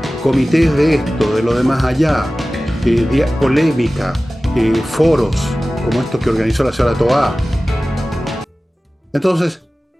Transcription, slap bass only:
0.33 0.55 A#1 loud
0.62 0.96 B1 loud
1.06 1.18 B1 loud
1.50 1.73 A1 loud
2.09 2.32 B1 medium
2.54 2.65 D2 medium
2.68 2.79 A1 medium
2.83 2.94 A#1 medium
2.97 3.31 B1 loud
3.42 3.53 A1 loud
3.86 4.08 F#1 medium
4.44 4.67 E1 medium
5.04 5.26 F1 loud
5.33 5.67 F#1 loud
5.77 5.88 F#1 medium
6.21 6.44 E1 loud
6.79 7.02 F#1 loud
7.24 7.35 A1 medium
7.39 7.50 E1 medium
7.53 7.65 F1 medium
7.68 8.02 F#1 loud
8.12 8.23 E1 loud

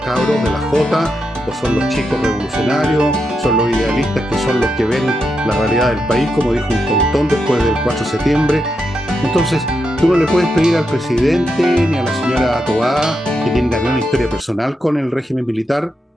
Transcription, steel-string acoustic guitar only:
0.00 0.43 A2 medium
0.15 0.44 F#3 medium
0.15 0.44 A3 medium
0.15 0.45 D4 medium
0.15 0.45 E4 medium
0.46 1.03 D3 medium
0.74 1.03 F#3 medium
0.74 1.04 A3 medium
0.74 1.04 D4 loud
0.74 1.04 E4 medium
1.05 1.34 E3 medium
1.35 1.64 B2 medium
1.65 2.22 C3 loud
1.95 2.23 E3 loud
1.95 2.23 G3 medium
1.95 2.24 C4 medium
1.95 2.24 E4 loud
2.24 2.53 B2 medium
2.54 2.83 C3 medium
2.84 3.12 D3 medium
3.13 3.29 D3 medium
3.13 3.29 A3 medium
3.13 3.29 D4 medium
3.13 3.29 F#4 loud
3.30 3.44 D4 soft
3.30 3.43 F#4 medium
3.43 4.00 A2 medium
3.73 4.01 D3 medium
3.73 4.02 A3 loud
3.73 4.02 D4 medium
3.73 4.02 F#4 loud
4.03 4.60 G2 medium
4.32 4.48 D3 medium
4.32 4.49 G3 medium
4.32 4.49 B3 medium
4.32 4.47 G4 loud
4.48 4.62 B3 soft
4.48 4.62 G4 medium
4.62 4.90 D3 medium
4.91 5.20 D3 medium
4.91 5.20 G3 medium
4.91 5.21 B3 medium
4.91 5.21 G4 loud
5.21 5.50 D3 medium
5.51 5.67 D3 medium
5.51 5.67 A3 medium
5.51 5.67 D4 loud
5.51 5.66 F#4 loud
5.67 5.81 D4 medium
5.67 5.81 F#4 medium
5.81 6.38 A2 medium
6.11 6.26 D3 medium
6.11 6.27 A3 loud
6.11 6.27 D4 medium
6.11 6.25 F#4 loud
6.26 6.41 D4 soft
6.26 6.40 F#4 medium
6.40 6.98 G2 medium
6.70 6.99 D3 medium
6.70 6.99 G3 medium
6.70 6.99 B3 loud
6.70 7.00 G4 medium
7.00 7.28 D3 medium
7.29 7.58 D3 medium
7.29 7.59 G3 medium
7.29 7.59 B3 loud
7.29 7.59 G4 medium
7.60 7.89 D3 medium
7.90 8.05 D3 medium
7.90 8.06 A3 medium
7.90 8.06 D4 medium
7.90 8.04 F#4 medium
8.05 8.20 D4 medium
8.05 8.19 F#4 medium
8.20 8.48 B2 medium
8.49 8.78 A2 medium
8.79 9.36 G2 medium
9.08 9.37 D3 medium
9.08 9.37 G3 medium
9.08 9.38 B3 medium
9.08 9.38 G4 medium
9.38 9.67 B2 medium
9.68 9.97 C3 medium
9.98 10.26 D3 medium
10.27 10.56 D3 loud
10.27 10.56 A3 medium
10.27 10.57 D4 loud
10.27 10.57 F#4 loud
10.58 10.86 A2 medium
10.88 11.16 D3 medium
11.18 11.74 C3 loud
11.46 11.75 E3 medium
11.46 11.76 G3 medium
11.46 11.76 C4 medium
11.46 11.76 E4 loud
11.77 12.34 G2 medium
12.06 12.22 E3 medium
12.06 12.22 G3 medium
12.06 12.23 C4 medium
12.06 12.22 E4 loud
12.23 12.37 C4 medium
12.23 12.36 E4 medium
12.37 12.65 D3 medium
12.66 12.82 D3 medium
12.66 12.82 A3 medium
12.66 12.83 D4 medium
12.66 12.82 F#4 loud
12.83 12.97 D4 soft
12.83 12.96 F#4 medium
12.97 13.53 A2 medium
13.26 13.54 D3 medium
13.26 13.54 A3 loud
13.26 13.55 D4 medium
13.26 13.55 F#4 medium
13.72 14.00 A4 medium
14.01 14.14 C5 medium
14.15 14.30 D5 medium
14.31 14.40 C5 medium

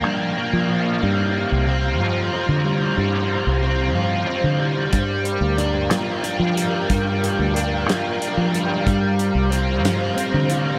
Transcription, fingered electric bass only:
0.04 0.32 G2 medium
0.53 0.96 F3 medium
1.03 1.45 G2 loud
1.52 2.00 C2 medium
2.00 2.28 G2 medium
2.49 2.91 D3 medium
2.98 3.40 G2 medium
3.47 3.96 C2 medium
3.96 4.24 G2 medium
4.44 4.87 D3 medium
4.94 5.36 G2 medium
5.41 5.90 D2 medium
5.90 6.19 G2 medium
6.39 6.83 F3 medium
6.90 7.33 G2 loud
7.39 7.86 D2 medium
7.86 8.15 G2 medium
8.37 8.80 F3 medium
8.87 9.30 G2 loud
9.35 9.84 C2 medium
9.84 10.13 G2 medium
10.34 10.77 D3 medium

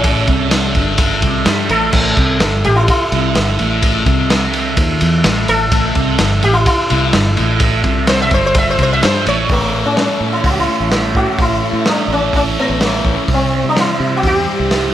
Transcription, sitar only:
0.00 0.71 C#4 loud
1.71 2.62 A4 loud
2.65 2.76 G4 loud
2.76 2.87 E4 medium
2.90 3.81 E4 loud
5.49 6.40 A4 loud
6.44 6.54 G4 loud
6.53 6.65 E4 loud
6.67 7.58 E4 loud
8.09 8.19 C5 loud
8.22 8.32 E5 medium
8.34 8.44 C5 loud
8.46 8.56 C5 loud
8.58 8.68 E5 medium
8.70 8.80 C5 medium
8.83 8.92 C5 loud
8.93 9.03 E5 loud
9.04 9.26 C5 medium
9.28 9.50 C#5 loud
9.52 9.87 A3 medium
9.85 9.96 C#4 medium
9.98 10.32 C#4 medium
10.33 10.44 E4 medium
10.46 10.51 E4 medium
10.51 10.58 F#4 medium
10.60 11.16 E4 medium
11.16 11.38 F#4 medium
11.41 11.88 E4 loud
11.88 12.12 D4 medium
12.13 12.35 C#4 medium
12.36 12.42 C#4 medium
12.59 12.83 B3 medium
12.84 13.16 A3 medium
13.34 13.64 C4 medium
13.69 13.79 D4 medium
13.80 14.14 E4 medium
14.17 14.26 F#4 medium
14.27 14.93 G4 loud

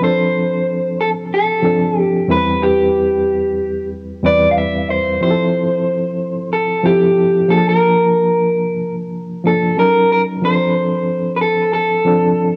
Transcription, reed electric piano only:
0.00 1.14 F3 medium
0.00 1.14 C4 medium
0.00 1.15 D4 medium
0.00 1.15 A4 medium
1.62 2.28 F3 medium
1.62 2.28 C4 medium
1.62 2.29 D4 medium
1.62 2.30 A4 medium
2.28 3.41 E2 medium
2.28 3.42 G3 medium
2.28 3.42 C4 medium
2.28 3.43 E4 medium
2.28 2.37 A#4 medium
2.37 3.46 B4 medium
4.23 5.09 E2 medium
4.23 5.09 G3 medium
4.23 5.09 C4 medium
4.23 5.10 E4 medium
4.23 5.10 B4 medium
5.21 6.34 F3 medium
5.21 6.35 C4 medium
5.21 6.35 E4 medium
5.21 5.30 G4 medium
5.30 6.39 A4 medium
6.83 7.47 F3 medium
6.83 7.49 C4 medium
6.83 7.50 E4 medium
6.83 7.51 A4 medium
7.48 8.62 F3 medium
7.48 8.63 A#3 medium
7.48 8.63 D4 medium
7.48 7.58 G#4 medium
7.57 8.67 A5 medium
9.44 9.77 F3 medium
9.44 9.78 A#3 medium
9.44 9.78 D4 medium
9.44 9.79 A4 medium
9.77 10.34 F#3 medium
9.77 10.34 C#4 medium
9.77 10.35 D#4 medium
9.77 10.36 A#4 medium
10.42 11.56 F3 medium
10.42 11.56 C4 medium
10.42 11.57 D4 medium
10.42 11.57 A4 medium
12.05 12.57 F3 medium
12.05 12.57 C4 medium
12.05 12.57 D4 medium
12.05 12.57 A4 medium

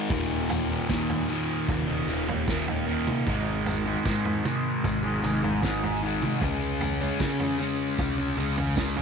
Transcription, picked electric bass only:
0.10 0.78 D#1 medium
0.89 1.23 D#2 medium
1.68 2.02 D#1 medium
2.07 3.09 D#1 medium
3.27 3.94 G#1 medium
4.05 4.39 G#2 medium
4.84 5.18 G#1 medium
5.23 6.24 G#1 medium
6.41 7.09 C#2 medium
7.20 7.54 C#3 medium
7.98 8.32 C#2 medium
8.37 9.02 C#2 medium

